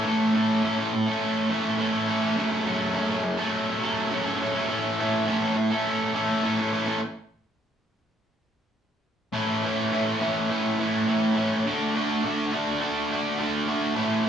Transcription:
0.05 A2 E3 A3 C#4 A4
0.33 E3 A3 C#4 A4
0.63 A2 E3 A3 C#4 A4
0.78 A3 C#4 A4
0.93 muted distorted electric guitar stroke
1.06 A3 C#4 A4
1.50 E3 A3 C#4 A4
1.78 A2 E3 A3 C#4 A4
1.92 A3 C#4 A4
2.07 E3 A3 C#4 A4
2.22 A3 C#4 A4
2.36 F#2 C#3 F#3 A3 C#4 A4
2.65 F#3 A3 C#4 A4
2.93 F#2 C#3 F#3 A3 C#4 A4
3.08 F#3 A3 C#4 A4
3.23 muted distorted electric guitar stroke
3.37 F#3 A3 C#4 A4
3.81 F#3 A3 C#4 A4
4.10 F#2 C#3 F#3 A3 C#4 A4
4.24 F#3 A3 C#4 A4
4.40 F#3 A3 C#4 A4
4.54 F#3 A3 C#4 A4
4.68 A2 E3 A3 C#4 A4
4.98 E3 A3 C#4 A4
5.27 A2 E3 A3 C#4 A4
5.42 A3 C#4 A4
5.56 muted distorted electric guitar stroke
5.71 A3 C#4 A4
6.13 E3 A3 C#4 A4
6.42 A2 E3 A3 C#4 A4
6.58 A3 C#4 A4
6.72 E3 A3 C#4 A4
6.86 A3 C#4 A4
9.32 A2 E3 A3 C#4 E4
9.63 A2 E3 A3 C#4 E4
9.92 A2 E3 A3 C#4 E4
10.20 A2 E3 A3 C#4 E4
10.49 A2 E3 A3 C#4 E4
10.78 A2 E3 A3 C#4 E4
11.08 A2 E3 A3 C#4 E4
11.36 A2 E3 A3 C#4 E4
11.67 D3 A3 D4 F#4
11.96 D3 A3 D4 F#4
12.24 D3 A3 D4 F#4
12.52 D3 A3 D4 F#4
12.81 D3 A3 D4 F#4
13.12 D3 A3 D4 F#4
13.39 D3 A3 D4 F#4
13.68 D3 A3 D4 F#4
13.95 A2 E3 A3 C#4 E4

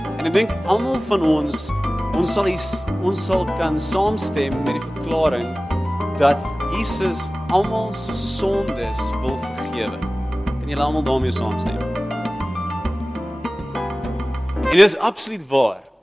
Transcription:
Already playing: A1
0.04 G3 B3 C4 D4 G5, high conga, high timbale
0.19 F5, high conga, high timbale
0.34 E5, high conga, high timbale, low timbale
0.49 E2 D5, low conga, high timbale
0.64 C5, high conga, low conga
0.79 G4, high conga, high timbale
0.94 D2, high conga, high timbale, low timbale
1.09 high conga
1.23 F3 C4 E4, high conga, high timbale
1.39 high conga
1.54 high conga, high timbale, low timbale
1.69 G1 C#6, high conga
1.83 F3 A3 B3 E4 D6, high conga, high timbale
1.98 B5, high conga, high timbale
2.13 C2 G5, high conga, low timbale
2.28 E5, high conga, high timbale
2.43 high conga, high timbale
2.58 high conga, high timbale
2.73 high conga, high timbale, low timbale
2.87 G2 E3 B3 D4, low conga, high timbale
3.03 high conga, low conga
3.18 high conga, high timbale
3.32 C2 A4 A5, high conga, high timbale, low timbale
3.47 B4 E5 G5 B5, high conga
3.62 D#3 A#3 D4, high conga, high timbale
3.77 high conga
3.92 high conga, high timbale, low timbale
4.07 F2, high conga
4.21 G3 A3 D#4, high conga, high timbale
4.37 high conga, high timbale
4.51 A#1 A4 D#5 F5 A5, high conga, low timbale
4.66 B4 B5, high conga, low timbale
4.82 high conga, high timbale
4.96 G3 C4 D4, high conga, high timbale
5.11 high conga, high timbale, low timbale
5.25 F2, low conga, high timbale
5.41 F5, high conga, low conga
5.55 G5, high conga, high timbale
5.70 F2 G3 C4 D4 A#5, high conga, high timbale, low timbale
5.85 B5
5.99 G3 G#3 D#4 C6, high conga, high timbale
6.15 D#5, high conga
6.30 G5, high conga, high timbale, low timbale
6.45 A#1 C6, high conga
6.59 G#3 C4 D4 D6, high conga, high timbale
6.74 C6, high conga, high timbale
6.89 D#2 A#5, high conga, low timbale
7.04 G5, high conga, high timbale
7.19 high conga, high timbale
7.34 high conga, high timbale
7.49 high conga, high timbale, low timbale
7.63 A#1 G3 C4 F4, low conga, high timbale
7.79 high conga, low conga
7.94 high conga, high timbale
8.08 F#1, high conga, high timbale, low timbale
8.24 high conga
8.38 A3 C4 E4, high conga, high timbale
8.53 C5, high conga
8.68 E5, high conga, high timbale, low timbale
8.83 B1 A5, high conga
8.97 A3 C4 D#4 B5, high conga, high timbale
9.13 C6, high conga, high timbale
9.28 E2 A5, high conga, low timbale
9.42 F#5, high conga, high timbale
9.57 G3 B3 D4 G5, high conga, high timbale
9.72 high conga, high timbale
9.87 high conga, high timbale, low timbale
10.02 B1, low conga, high timbale
10.17 high conga
10.32 G3 B3 D4, high conga, high timbale
10.46 C2, high conga, high timbale, low timbale
10.76 D#3 A#3 D4, high conga, high timbale
10.92 high conga
11.06 high conga, high timbale, low timbale
11.21 F2, high conga
11.35 G3 A3 D#4, high conga, high timbale
11.51 A5, high conga, high timbale
11.65 A#1 F5, high conga, low timbale
11.76 B4
11.80 C5, high conga, high timbale
11.95 A3 C4 D4 D5, high timbale
12.11 F5, high conga, high timbale
12.25 A5, high conga, high timbale, low timbale
12.40 F2 C6, low conga, high timbale
12.55 D6, high conga
12.70 A5, high conga, high timbale
12.85 D2, high conga, high timbale, low timbale
13.00 high conga
13.14 F3 C4 E4, high conga, high timbale
13.30 high conga
13.44 A#4 A#5, high conga, high timbale, low timbale
13.59 C#2, high conga
13.74 G3 B3 F4 B4 G5 G#5 B5, high conga, high timbale
13.89 high conga, high timbale
14.03 C2, high conga, low timbale
14.19 high conga, high timbale
14.34 high conga, high timbale
14.49 high conga, high timbale
14.56 B3 D4 E4 G4
14.64 C5, high conga, low timbale

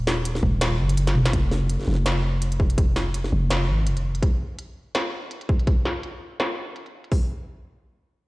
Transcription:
Already playing: D#1
0.07 snare
0.25 closed hi-hat
0.35 snare
0.43 D#1, kick
0.61 snare, closed hi-hat
0.79 F#1
0.89 closed hi-hat
0.97 closed hi-hat
1.07 snare, closed hi-hat
1.15 mid tom
1.26 snare, closed hi-hat
1.33 F1, kick, closed hi-hat
1.51 snare
1.70 closed hi-hat
1.79 snare
1.81 snare
1.83 snare
1.86 snare
1.87 F1, snare
1.90 snare
1.93 snare
1.95 snare
2.06 snare, closed hi-hat
2.42 closed hi-hat
2.52 closed hi-hat
2.60 kick
2.70 closed hi-hat
2.78 kick, closed hi-hat
2.96 snare
3.14 closed hi-hat
3.24 snare
3.32 F1
3.50 snare, closed hi-hat
3.69 G#1
3.87 F1, closed hi-hat
3.97 closed hi-hat
4.15 closed hi-hat
4.22 kick, closed hi-hat
4.59 closed hi-hat
4.95 snare, closed hi-hat
5.31 closed hi-hat
5.41 closed hi-hat
5.49 kick
5.59 closed hi-hat
5.67 kick, closed hi-hat
5.85 snare
6.03 closed hi-hat
6.40 snare, closed hi-hat
6.76 closed hi-hat
6.86 closed hi-hat
7.04 closed hi-hat
7.12 kick, open hi-hat

